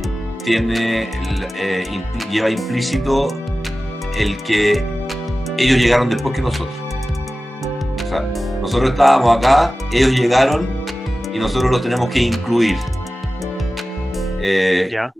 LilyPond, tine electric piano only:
\new Staff \with { instrumentName = "Tine electric piano" } { \time 4/4 \key e \minor \tempo 4 = 83 <fis c' e' a'>4. r2 <fis c' e' b'>8 | <e b g' d''>4. r4 <e b g' d''>4 <e b g' d''>8 | <d d' g' c''>4. r4 <d d' g' c'' a''>8 <gis dis' eis' bis' eis''>8 <gis dis' eis' g' d''>8 | <g d' e' b'>4. r4 <g d' e' ais' b'>4 <g d' e' b'>8 |
<fis e' a' c''>4. r4 <fis e' a' d''>4 <fis e' a' c''>8 | }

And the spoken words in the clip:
tiene, eh, lleva implícito el que ellos llegaron después que nosotros. O sea, nosotros estábamos acá, ellos llegaron y nosotros los tenemos que incluir. Eh,